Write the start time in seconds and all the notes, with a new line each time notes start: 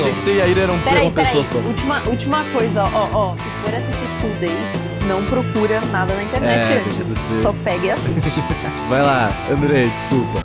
Already playing: G2 G3 D4 G4
0.04 snare
0.17 high tom
0.30 high tom
0.43 D2 D3 A3 D4, mid tom
0.56 mid tom
0.70 A2 A3 E4 A4, floor tom
0.83 floor tom
0.97 A1 A2 E3, kick, ride
1.24 A1 A2 E3 A3, kick, ride
1.50 A1 A2 E3 E4, snare, ride
1.66 G4
1.78 E2 E3 B3 E4 A4, kick, ride
1.92 C5
2.04 A1 A2 E3, kick, ride
2.32 G2 G3 D4 G4, snare, ride
2.46 A4
2.59 A1 A2 E3 E4, snare, ride
2.74 snare
2.85 D2 D3 A3 D4 E4, kick, ride
3.12 A1 A2 E3, kick, ride
3.39 A1 A2 E3 A3, ride
3.65 A1 A2 E3 E5, snare, ride
3.79 D5
3.93 E2 E3 B3 E4 C5, kick, ride
4.06 E5
4.20 A1 A2 E3 D5, kick, ride
4.35 C5
4.46 G2 G3 D4 G4 E5, ride
4.62 D5
4.73 A1 A2 E3 C5, snare, ride
4.88 snare
5.00 D2 D3 A3 D4 A4, kick, ride
5.28 A1 A2 E3, kick, crash
5.54 A1 A2 E3 A3, ride
5.81 A1 A2 E3, snare, ride
6.09 E2 E3 B3 E4, kick, ride
6.35 A1 A2 E3, kick, ride
6.62 G2 G3 D4 G4, ride
6.88 A1 A2 E3, snare, ride
7.16 D2 D3 A3 D4, kick, ride
7.42 A1 A2 E3, kick, ride
7.69 A1 A2 E3 A3, ride
7.96 A1 A2 E3, snare, ride
8.23 E2 E3 B3 E4 G5, kick, ride
8.38 A5
8.50 D2 D3 A3 D4 G5, kick, ride
8.65 G5
8.77 A5, ride
8.91 G5
9.03 A1 A2 E3 A3 G5, snare, ride
9.18 A5, snare
9.29 E2 E3 B3 E4 G5, kick, ride
9.46 G5
9.56 A1 A2 E3 A5, kick, crash
9.71 G5
9.83 A1 A2 E3 A3 A5, ride
10.09 A1 A2 E3, snare, ride
10.35 E2 E3 B3 E4, kick, ride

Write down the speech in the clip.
Achei que você e a Ira eram peraí, uma pessoa peraí. só. Última, última coisa, ó, ó. Se for assistir School Days, não procura nada na internet é, antes. Só pega e assiste. Vai lá, Andrei, desculpa.